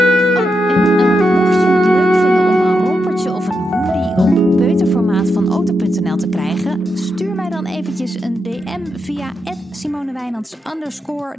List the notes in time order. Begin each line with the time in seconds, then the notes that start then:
Already playing: F#3 B3 D#4 E4 B4 G#5
0.39 A4
0.45 G#4
0.76 F#3 A3
0.81 C#4 E4
0.86 G#4
1.21 F#4
3.51 A5
3.73 F#5
3.89 E5
4.18 F#3
4.22 A3
4.27 C#4
4.32 E4
4.37 G#4